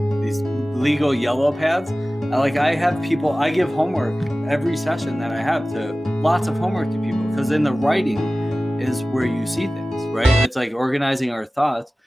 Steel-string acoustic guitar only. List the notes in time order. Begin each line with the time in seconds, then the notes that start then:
Already playing: G#2 C#4 G#4
0.11 C#4
0.45 E4
0.80 E3 C#4
1.16 E4
1.52 F#4
1.86 A2 G#4
2.22 C#4
2.57 E4
2.90 E3 C#4
3.26 E4
3.61 G#4
3.95 A2 G#4
4.30 C#4
4.66 E4
5.01 E3 C#4
5.36 E4
5.71 G#4
6.05 A2 G#4
6.41 A3
6.76 C#4
7.11 F#3 A3
7.47 C#4
7.82 G#4
8.15 A2 E3 C#4 E4 G#4
8.51 C#4
8.87 E4
9.21 E3 C#4
9.56 E4
9.91 G#4